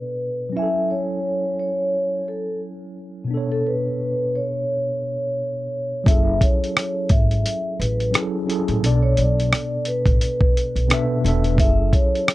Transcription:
Already playing: B2 B3 D4 A4 B4 D5
0.49 F#3 C#4
0.56 E4 E5 G#5
0.62 A4
0.90 C#5
1.59 C#5
2.28 A4
3.24 B2 B3
3.31 D4 A4
3.37 C#5
3.52 A4
3.67 B4
4.35 C#5
6.04 F#1 F#3 C#4 E4 E5, kick
6.08 G#4 A4, closed hi-hat
6.41 C#5, kick, closed hi-hat
6.64 closed hi-hat
6.77 cross-stick, closed hi-hat
7.09 G#1 E5, kick, closed hi-hat
7.31 closed hi-hat
7.46 closed hi-hat
7.80 A1 B4, closed hi-hat
8.00 closed hi-hat
8.11 F#3 C#4 E4, closed hi-hat
8.15 G#4 A4, cross-stick
8.45 F#3 C#4 E4
8.50 G#4 A4, closed hi-hat
8.68 A1, closed hi-hat
8.80 B1 B2 B3 D4
8.84 A4 D5, closed hi-hat
9.02 C#5
9.17 B1 D5, closed hi-hat
9.40 closed hi-hat
9.53 cross-stick, closed hi-hat
9.85 B4, closed hi-hat
10.06 A1, kick, closed hi-hat
10.21 closed hi-hat
10.41 kick
10.57 closed hi-hat
10.75 B1, closed hi-hat
10.87 B2 B3 D4, closed hi-hat
10.91 A4 E5, cross-stick
11.22 E1 B2 B3 D4
11.26 A4 E5, closed hi-hat
11.44 closed hi-hat
11.56 F#1 F#3 C#4 E4 E5, kick, closed hi-hat
11.61 G#4 A4
11.93 C#5, kick, closed hi-hat
12.15 closed hi-hat
12.28 cross-stick, closed hi-hat

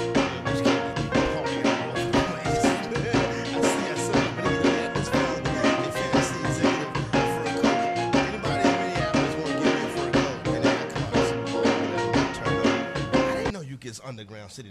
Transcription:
Already playing: A#1 F3 A#3 C#4 F4 A#4
0.15 F2, kick, snare, closed hi-hat, tambourine
0.45 A#2 A#3 C#4 F4 A#4 C#5, kick, closed hi-hat, tambourine
0.64 A#3 C#4 F4 A#4, snare, closed hi-hat, tambourine
0.96 C3, kick, closed hi-hat, tambourine
1.04 D2
1.12 D#2 G3 A#3 D#4 A#4 C5, kick, snare, closed hi-hat, tambourine
1.16 G4
1.44 C#4 A#4, closed hi-hat, tambourine
1.56 A#3 D#4 G4 A#4
1.63 A#3 D#4 G4 A#4, snare, closed hi-hat, tambourine
1.80 muted fingered electric bass stroke
1.95 D#2 F4 C#5, closed hi-hat, tambourine
2.13 D#3 D#5, kick, snare, closed hi-hat, tambourine
2.45 A#1 A#3 D#4 G4 A#4 F5, kick, closed hi-hat, tambourine
2.55 closed hi-hat
2.63 A#3 D#4 G4 A#4 G5, snare, closed hi-hat, tambourine
2.94 C2, kick, closed hi-hat, tambourine
3.05 A1
3.13 A#1 F3 A#3 C#4 F4 A#4, kick, snare, closed hi-hat, tambourine
3.45 C#4, closed hi-hat, tambourine
3.55 A#3 C#4 F4 A#4
3.63 A#3 C#4 D#4 F4 A#4, snare, closed hi-hat, tambourine
3.78 muted fingered electric bass stroke, snare, closed hi-hat
3.95 A#1 F4 A#4, closed hi-hat, tambourine
4.13 A#2, kick, snare, closed hi-hat, tambourine
4.37 D#5
4.44 F2 A#3 C#4 F4 A#4 C#5, kick, closed hi-hat, tambourine
4.63 A#3 C#4 F4 A#4, snare, closed hi-hat, tambourine
4.95 G2, kick, closed hi-hat, tambourine
5.07 B4
5.12 C2 D#3 G3 C4 D#4 G4 C5, kick, snare, closed hi-hat, tambourine
5.45 D#3 C4 D#4 G4, kick, closed hi-hat, tambourine
5.53 C4 D#4 G4 D#5
5.59 D5
5.63 C4 D#4 F4 G4 C5 D#5, snare, closed hi-hat, tambourine
5.79 muted fingered electric bass stroke, closed hi-hat
5.95 C2 G4 C5, closed hi-hat, tambourine
6.12 D#2 D#3 C4 G4, kick, snare, closed hi-hat, tambourine
6.44 A#1 C4 D#4 G4 C5, kick, closed hi-hat, tambourine
6.54 closed hi-hat
6.63 C4 D#4 G4 C5, snare, closed hi-hat, tambourine
6.95 C2, kick, closed hi-hat, tambourine
7.03 A1
7.13 A#1 F3 A#3 C#4 F4 A#4 G#5, kick, snare, closed hi-hat, tambourine
7.44 C#4 G5, closed hi-hat, tambourine
7.53 A#3 C#4 F4 A#4
7.63 A#3 C#4 D#4 F4 A#4 F5, snare, closed hi-hat, tambourine
7.79 muted fingered electric bass stroke, snare, closed hi-hat
7.95 A#1 F4 G#5, closed hi-hat, tambourine
8.13 C#2, kick, snare, closed hi-hat, tambourine
8.18 G5
8.44 G#1 A#3 C#4 F4 C#5, kick, closed hi-hat, tambourine
8.50 F5
8.63 A#3 C#4 F4 A#4, snare, closed hi-hat, tambourine
8.95 A#1, kick, closed hi-hat, tambourine
9.00 D2 D#5
9.13 D#2 G3 A#3 D#4 G4 A#4, kick, snare, closed hi-hat, tambourine
9.44 C#4, closed hi-hat, tambourine
9.50 A#3 D#4 G4 D#5
9.54 A4
9.61 A#3 D#4 G4 A#4, snare, tambourine
9.65 A#4, closed hi-hat
9.80 muted fingered electric bass stroke, snare, closed hi-hat
9.94 D#2 F4, closed hi-hat, tambourine
10.13 D#3, kick, snare, closed hi-hat, tambourine
10.44 A#1 A#3 D#4 G4 C5, kick, closed hi-hat, tambourine
10.52 C#5
10.63 A#3 D#4 G4 A#4, snare, closed hi-hat, tambourine
10.95 C2, kick, closed hi-hat, tambourine
11.04 A1
11.12 A#1 F3 A#3 C#4 F4 A#4, kick, snare, closed hi-hat, tambourine
11.45 C#4, closed hi-hat, tambourine
11.54 A#3 C#4 F4 A#4
11.63 A#3 C#4 D#4 F4 A#4, snare, closed hi-hat, tambourine
11.79 muted fingered electric bass stroke, snare
11.94 A#1 F4 A#4, closed hi-hat, tambourine
12.13 kick, snare, closed hi-hat, tambourine
12.44 C#2 A#3 C#4 F4 A#4 C#5, kick, closed hi-hat, tambourine
12.53 G#1
12.62 A#3 C#4 F4 A#4, snare, closed hi-hat, tambourine
12.95 A#1, kick, closed hi-hat, tambourine
13.03 B1
13.12 C2 D#3 G3 C4 D#4 G4 C5, kick, snare, closed hi-hat, tambourine
13.45 D#3 C4 D#4 G4, kick, closed hi-hat, tambourine

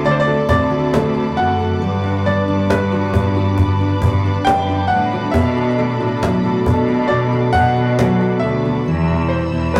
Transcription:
Already playing: D2 D3 A3 C4 F#4 A4 A5 D6
0.05 D3 A3 D5 B5, cajon slap
0.11 C5
0.20 D5
0.27 F#4 A4, cajon slap
0.49 D2 C4 D5, cajon bass
0.71 F#4
0.93 A3 A4, cajon slap
1.15 F#4 A4
1.37 F#2 C4 F#4 F#5, cajon slap
1.59 A4
1.81 G2 G3 G4 B4 B5, cajon slap
2.04 D4
2.26 G3 B3 D5, cajon slap
2.48 G2 D4, cajon slap
2.70 G3 B3 B4, cajon slap
2.92 D4 F#4
3.14 B3 D4, cajon bass
3.36 D4 F#4, cajon slap
3.58 D3, cajon bass, cajon slap
3.80 D4, cajon slap
4.02 G2 B3, cajon bass
4.24 D4
4.45 F#2 G5, cajon slap
4.68 D4 F#4
4.88 A2 G3 D4 F#5, cajon slap
5.12 D4 F#4
5.31 B2 B3 A4 E5, cajon bass
5.56 D4 F#4
5.78 A3 A4, cajon slap
6.00 A2 D4 F#4, cajon slap
6.22 F#3 B3, cajon slap
6.44 F#4
6.66 B2 D4 A4, cajon bass
6.88 B3 F#4, cajon slap
7.08 B2 F#4 D5, cajon slap
7.32 D4 A4, cajon slap
7.53 B2 A3 F#5, cajon bass
7.76 D4 A4
7.98 F#3 B3, cajon slap
8.21 F#4
8.40 D2 D4 A4 E5, cajon slap
8.64 B3 F#4
8.86 E2 E3 G3 B5 E6, cajon slap
9.09 B2 E4
9.29 G4 C5, cajon slap
9.52 E2 B3 E4, cajon slap
9.74 E3 G3 B4, cajon slap

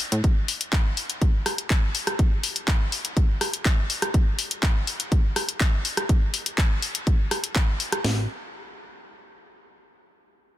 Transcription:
0.12 A2, closed hi-hat
0.24 kick, closed hi-hat
0.48 open hi-hat
0.61 closed hi-hat
0.73 kick, clap, closed hi-hat
0.97 open hi-hat
1.10 closed hi-hat
1.22 kick, closed hi-hat
1.46 cross-stick, open hi-hat
1.58 closed hi-hat
1.70 kick, clap, closed hi-hat
1.95 open hi-hat
2.07 cross-stick, closed hi-hat
2.19 kick, closed hi-hat
2.43 open hi-hat
2.56 closed hi-hat
2.68 kick, clap, closed hi-hat
2.92 open hi-hat
3.05 closed hi-hat
3.17 kick, closed hi-hat
3.41 cross-stick, open hi-hat
3.54 closed hi-hat
3.65 kick, clap, closed hi-hat
3.90 open hi-hat
4.02 cross-stick, closed hi-hat
4.14 kick, closed hi-hat
4.39 open hi-hat
4.51 closed hi-hat
4.63 kick, clap, closed hi-hat
4.87 open hi-hat
5.00 closed hi-hat
5.12 kick, closed hi-hat
5.36 cross-stick, open hi-hat
5.49 closed hi-hat
5.61 kick, clap, closed hi-hat
5.85 open hi-hat
5.97 cross-stick, closed hi-hat
6.09 kick, closed hi-hat
6.34 open hi-hat
6.46 closed hi-hat
6.58 kick, clap, closed hi-hat
6.82 open hi-hat
6.95 closed hi-hat
7.07 kick, closed hi-hat
7.31 cross-stick, open hi-hat
7.44 closed hi-hat
7.56 kick, clap, closed hi-hat
7.80 open hi-hat
7.92 cross-stick, closed hi-hat
8.04 A1, snare, open hi-hat

